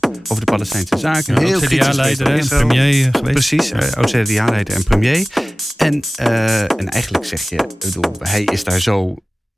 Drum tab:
HH |xxoxxxoxxxoxxxox|xxoxxxoxxxoxxxox|xxoxxxoxxxoxxxox|xxoxxxoxxxoxxxox|
BD |o---o---o---o---|o---o---o---o---|o---o---o---o---|o---o---o---o---|

HH |xxoxxxoxxxoxxxox|
BD |o---o---o---o---|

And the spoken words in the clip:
over de Palestijnse zaken. Ja, heel CDA-leider en premier eh, geweest. Precies, Ja. eh, oud-CDA-leider en premier. En, eh, en eigenlijk zeg je, ik bedoel, hij is daar zo...